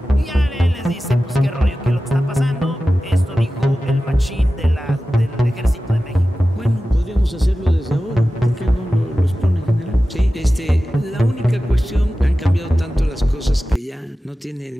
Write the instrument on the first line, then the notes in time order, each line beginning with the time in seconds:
analog synth bass
0.09 C#2
0.34 C#2
0.60 F2
0.85 F3
1.10 B2
1.35 C#3
1.61 C#2
1.86 B2
2.11 C#3
2.36 C#3
2.61 E3
2.87 F#2
3.12 F#2
3.37 A#2
3.62 C#3
3.88 C#3
4.13 B1
4.38 B1
4.63 E2
4.89 D3
5.13 A#2
5.39 B2
5.64 B1
5.89 A#2
6.15 F#2
6.40 F#2
6.65 A#2
6.90 B1
7.16 B1
7.41 B1
7.66 E2
7.91 D3
8.16 A#2
8.42 B2
8.67 B1
8.92 A#2
9.18 F#2
9.43 F#2
9.68 A#2
9.93 B1
10.18 B1
10.44 B1
10.68 E2
10.94 D3
11.19 A#2
11.44 B2
11.70 B1
11.95 B1
12.20 C#2
12.45 F#2
12.70 E2
12.96 F#1
13.21 F#1
13.46 F#1
13.71 A#1